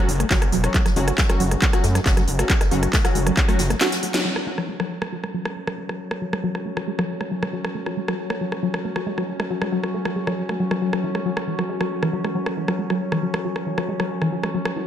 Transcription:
0.09 F#1, closed hi-hat, open hi-hat
0.20 A3, cross-stick, closed hi-hat
0.31 F#1 F#3 C#4 F#4, kick, snare, clap, closed hi-hat
0.41 G#3, cross-stick, closed hi-hat
0.52 E1 F#3, closed hi-hat, open hi-hat
0.64 F#3 C#4 F#4, cross-stick, closed hi-hat
0.74 A3, kick, clap, closed hi-hat
0.86 F#3, cross-stick, snare, closed hi-hat
0.96 F#1 F#3 G#3 C#4 F#4, closed hi-hat, open hi-hat
1.08 F#3, cross-stick, closed hi-hat
1.18 kick, snare, clap, closed hi-hat
1.30 F#3 A3 C#4 F#4, cross-stick, closed hi-hat
1.40 F#1 F#3, closed hi-hat, open hi-hat
1.51 G#3, cross-stick, closed hi-hat
1.62 F#3, kick, clap, closed hi-hat
1.73 F#3 C#4 F#4, cross-stick, closed hi-hat
1.84 F#2 A3, snare, closed hi-hat, open hi-hat
1.95 F#3, cross-stick, snare, closed hi-hat
2.06 F#1 F#3 G#3 C#4 F#4, kick, snare, clap, closed hi-hat
2.17 F#3, cross-stick, snare, closed hi-hat
2.27 F#1, closed hi-hat, open hi-hat
2.39 F#3 A3 C#4 F#4, cross-stick, closed hi-hat
2.49 F#3, kick, clap, closed hi-hat
2.61 G#3, cross-stick, snare, closed hi-hat
2.71 F#1 F#3 C#4 F#4, closed hi-hat, open hi-hat
2.83 cross-stick, closed hi-hat
2.93 A3, kick, snare, clap, closed hi-hat
3.05 F#3 C#4 F#4, cross-stick, snare, closed hi-hat
3.15 F#1 G#3, closed hi-hat, open hi-hat
3.27 F#3, cross-stick, closed hi-hat
3.37 kick, clap, closed hi-hat
3.48 F#3 A3 C#4 F#4, cross-stick, open hi-hat
3.59 F#1 F#3, snare, closed hi-hat, open hi-hat
3.70 A3, cross-stick, snare, closed hi-hat
3.81 F#3 C#4 F#4, snare, clap, closed hi-hat
3.92 snare, closed hi-hat
4.03 F#3, snare, open hi-hat
4.14 F#3 C#4 F#4, snare, closed hi-hat
4.25 F#3 C#4
4.36 cross-stick
4.47 A3
4.58 F#3, cross-stick
4.69 G#3
4.80 F#3, cross-stick
5.02 A3, cross-stick
5.12 F#3
5.24 G#3, cross-stick
5.34 F#3
5.45 cross-stick
5.56 A3
5.67 F#3, cross-stick
5.78 G#3
5.89 F#3, cross-stick
6.11 A3, cross-stick
6.22 F#3
6.33 G#3, cross-stick
6.44 F#3
6.55 cross-stick
6.66 A3
6.77 F#3, cross-stick
6.88 G#3
6.99 F#3, cross-stick
7.21 A3, cross-stick
7.31 F#3
7.43 G#3, cross-stick
7.53 F#3
7.65 cross-stick
7.75 A3
7.86 F#3, cross-stick
7.97 G#3
8.08 F#3, cross-stick
8.30 A3, cross-stick
8.41 F#3
8.52 G#3, cross-stick
8.63 F#3
8.74 cross-stick
8.85 A3
8.96 F#3, cross-stick
9.07 G#3
9.18 F#3, cross-stick
9.40 A3, cross-stick
9.50 F#3
9.62 G#3, cross-stick
9.72 F#3
9.84 cross-stick
9.94 A3
10.05 F#3, cross-stick
10.16 G#3
10.27 F#3, cross-stick
10.49 A3, cross-stick
10.60 F#3
10.71 F#3, cross-stick
10.82 F#3
10.93 F#3, cross-stick
11.04 E3
11.15 G#3, cross-stick
11.26 F#3
11.37 cross-stick
11.47 E3
11.59 F#3, cross-stick
11.69 G#3
11.81 F#3, cross-stick
12.03 E3, cross-stick
12.13 F#3
12.24 G#3, cross-stick
12.35 F#3
12.46 cross-stick
12.57 E3
12.68 F#3, cross-stick
12.79 G#3
12.90 F#3, cross-stick
13.12 E3, cross-stick
13.23 F#3
13.34 G#3, cross-stick
13.45 F#3
13.56 cross-stick
13.67 E3
13.78 F#3, cross-stick
13.89 G#3
14.00 F#3, cross-stick
14.22 E3, cross-stick
14.32 F#3
14.44 G#3, cross-stick
14.54 F#3
14.65 cross-stick
14.76 E3

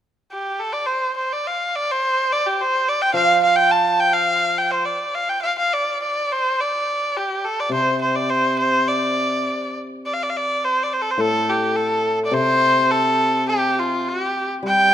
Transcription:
0.32 G4
0.59 A4
0.73 D5
0.86 C5
1.17 C5
1.32 D5
1.47 F5
1.75 D5
1.91 C5
2.32 D5
2.46 G4
2.61 C5
2.88 D5
3.01 G5
3.14 F3 F5
3.44 F5
3.56 G5
3.71 A5
4.00 G5
4.13 F5
4.58 G5
4.71 C5
4.85 D5
5.15 F5
5.29 G5
5.42 F5
5.58 F5
5.73 D5
6.03 D5
6.32 C5
6.60 D5
7.17 G4
7.45 A4
7.60 D5
7.69 C3
7.74 C5
8.02 C5
8.15 D5
8.30 C5
8.59 C5
8.88 D5
10.06 D5
10.14 F5
10.23 D5
10.30 F5
10.37 D5
10.64 C5
10.83 D5
10.93 C5
11.02 A4
11.11 C5
11.17 A2 A4
11.49 G4
11.76 A4
12.25 D5
12.31 C3 C5
12.91 A4
13.49 G4
13.79 F4
14.08 G4
14.63 G3
14.67 G5

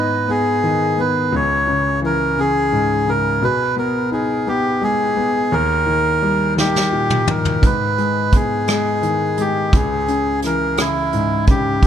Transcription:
Already playing: G#2 B3 D#4 B4
0.28 B3 G#4
0.64 D#3
0.98 B3 B4
1.32 C#2 C#5
1.67 C#3
2.02 E3 A#4
2.37 C#3 G#4
2.72 G#2
3.06 C#3 A#4
3.42 B2 B4
3.76 B3 A#4
4.11 D#4 G#4
4.47 B3 G4
4.82 G#3 G#4
5.17 B3
5.52 D#2 A#4
5.86 D#3
6.22 G3
6.57 D#3 G4, snare
6.76 snare
6.92 A#2
7.10 mid tom
7.27 D#3 A#4, mid tom
7.45 floor tom
7.62 G#2 B4, kick, closed hi-hat
7.98 G#3, closed hi-hat
8.32 B3 G#4, kick, closed hi-hat
8.68 G#3, cross-stick, closed hi-hat
9.02 D#3, closed hi-hat
9.37 G#3 G4, closed hi-hat
9.73 C#2 G#4, kick, closed hi-hat
10.08 C#3, closed hi-hat
10.42 E3 A#4, cross-stick, closed hi-hat
10.77 C#3 E4, cross-stick, closed hi-hat
11.13 G#2, closed hi-hat
11.47 C#3 G4, kick, closed hi-hat
11.82 kick, closed hi-hat

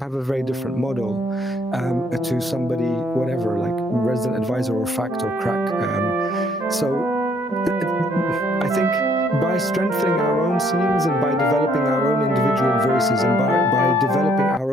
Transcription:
0.27 C3
0.88 G3
1.78 F3
2.09 E3
2.70 E3
3.30 F3
3.90 A3
4.50 C4
5.10 A3 G4
5.39 G3
5.69 F3 D5
5.99 F3
6.29 G3
6.60 A3 C5
6.89 B3 B4
7.50 G3 B4
7.80 F3
8.10 E3 C5
8.40 G3
8.70 G3 E5
8.99 C4
9.29 A3 C5
9.59 G3
9.89 F3 A#4 C5
10.18 A3 A4
10.49 A#3 G4 G5
10.79 G4
11.08 C4 A4
11.38 D4 A#4 F5
11.67 C4 C5 E5
11.98 A3
12.27 G3 A4 E5
12.57 A#3 G4
12.88 A3 F4 F5
13.17 G3 A4
13.48 F3 A4 A5
13.78 F3 D5
14.08 G3 C5 G5
14.38 B4

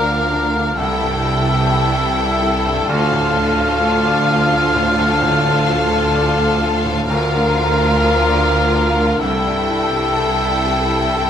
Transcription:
Already playing: D2 D3 F3 D4 F4 A#4 D5 F5 A#5
0.09 F4
0.31 D4
0.55 D3
0.78 C2 E3 E4 A4 E5 G5 A5
1.01 G2
1.25 E4
1.48 G4
1.71 A4
1.95 E5
2.18 G4
2.42 E4
2.65 G2
2.88 D2 F3 F4 F5
3.12 A2
3.36 D4
3.59 F4
3.82 A4
4.05 D5
4.29 F4
4.51 D4
4.75 A2
4.96 D2 A4 A5
5.22 A2
5.45 D4
5.68 F4
5.91 A4
6.15 D5
6.38 F4
6.61 D4
6.85 A2
7.07 D2 F3 F4 A#4 F5 A#5
7.33 D3
7.57 D4
7.81 F4
8.04 A#4
8.28 D5
8.52 F4
8.74 D4
9.00 D3
9.20 C2 E3 E4 A4 E5 G5 A5
9.46 G2
9.71 E4
9.94 G4
10.18 A4
10.42 E5
10.66 G4
10.90 E4
11.15 G2

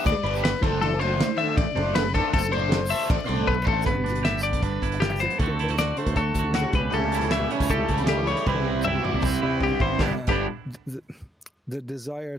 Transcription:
Already playing: B3 D4 G4 B4
0.06 D2 D5, kick, crash
0.24 G1 B3 D4 G4 B4, crash
0.44 B4, snare, crash
0.55 snare
0.62 F#1 A3 D4 A4 C5, kick, crash
0.81 A4, crash
1.00 A3 D4 A4 C5, crash
1.20 snare, crash
1.37 A3 D4 A4 C5 E5, crash
1.57 A1 D5, kick, crash
1.76 F#1 A3 D4 A4 C5, crash
1.95 B4, snare, crash
2.06 snare
2.14 A3 D4 A4 C5, kick, crash
2.33 F#1 A4, kick, crash
2.52 A3 D4 A4 C5, crash
2.72 snare, crash
2.90 A3 D4 A4 C5 E5, crash
3.10 A1 D5, kick, crash
3.27 C2 A3 D4 A4 C5, crash
3.47 B1 B4, kick
3.65 A1 A3 D4 A4 C5, kick
3.85 G1 G2 B3 B4, kick, closed hi-hat
4.04 D4, snare, closed hi-hat
4.15 closed hi-hat
4.23 G4 E5, snare, closed hi-hat
4.41 D3 D5, closed hi-hat
4.53 B1, kick, closed hi-hat
4.62 G1 D4 B4, kick, closed hi-hat
4.82 G1 E4, kick, closed hi-hat
4.92 closed hi-hat
5.00 G2 G4, snare, closed hi-hat
5.20 B3 C5, closed hi-hat
5.30 closed hi-hat
5.38 D2 D3 A3 C4 A4, kick, closed hi-hat
5.43 F#4
5.59 E4, closed hi-hat
5.68 F#4, closed hi-hat
5.78 F#4 D5, snare, closed hi-hat
5.97 A3 C5, closed hi-hat
6.06 D2, kick, closed hi-hat
6.16 D2 F#4 A4, kick, closed hi-hat
6.34 D2, kick, closed hi-hat
6.39 F#4
6.54 A2 F#4, snare, closed hi-hat
6.73 C#2 C#3 G3 B4, kick, closed hi-hat
6.91 C#2 C#3 G3 A3 C#4 E4 A4, closed hi-hat
7.12 E4, snare, closed hi-hat
7.21 closed hi-hat
7.30 C#3 E3 G3 A3 E4 E5, snare, closed hi-hat
7.48 G3 A3 C#4 E4 C#5, closed hi-hat
7.60 C#2, kick, closed hi-hat
7.69 C#2 G4 A4, kick, closed hi-hat
7.88 C#2 C#3 G3 A3 E4, kick, closed hi-hat
7.98 closed hi-hat
8.07 G3 G4, snare, closed hi-hat
8.26 C#3 G3 A3 E4 C#5, closed hi-hat
8.30 G3
8.37 closed hi-hat
8.46 C2 C3 E3 G3 C4 E4 B4, kick
8.67 C4
8.84 C3 G3 C4 E4 E5, mid tom
9.03 E3 G3 C4 E4 D5, mid tom
9.14 C2
9.22 C2 C4 B4, kick, mid tom
9.42 C3 G3 C4 E4
9.60 G2 G4, floor tom
9.79 G#1 G3 B3 C4 E4 C5, kick
9.99 G1 G2 D3 G3 B3 D4 G4, kick, snare
10.03 E4
10.27 G1 G2 D3 G3 B3 D4 G4, kick, crash
10.31 B3 D4 E4

